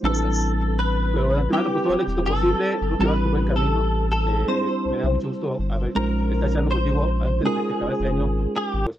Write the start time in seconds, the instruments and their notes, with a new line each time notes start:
0.02 sub bass A1, synth keys G3 C4 D4 E4 B4, clean electric guitar A4
0.79 clean electric guitar B4
1.51 synth keys G3 C4 D4 E4 B4, clean electric guitar G4
1.89 sub bass E1
2.07 sub bass E1
2.26 sub bass G1, clean electric guitar A4
2.81 sub bass G1
2.99 sub bass A1, synth keys G3 C4 D4 E4 G4, clean electric guitar B4
3.56 clean electric guitar A4
4.12 clean electric guitar A4
4.47 synth keys G3 C4 D4 E4 C5, clean electric guitar C5
4.85 sub bass B1
5.03 sub bass B1
5.59 sub bass G1
5.95 sub bass A#1, synth keys G#3 C#4 D#4 F4, clean electric guitar A#4
5.99 synth keys C5
6.71 clean electric guitar C5
7.42 synth keys G#3 C#4 D#4 F4, clean electric guitar G#4
7.47 synth keys A#4
7.81 sub bass F1
8.00 sub bass F1
8.18 sub bass G#1
8.56 clean electric guitar G4
8.73 sub bass G#1